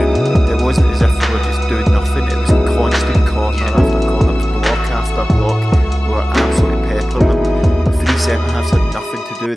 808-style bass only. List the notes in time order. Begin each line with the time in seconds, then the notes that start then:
Already playing: C#2
0.16 C#3
0.35 C#2
0.78 C#2
1.87 C#2
2.49 C#2
3.15 C#2
3.78 A1
4.21 A1
5.30 A2
5.72 C#2
6.58 A1
7.21 G#1
7.64 D#2
8.73 G#1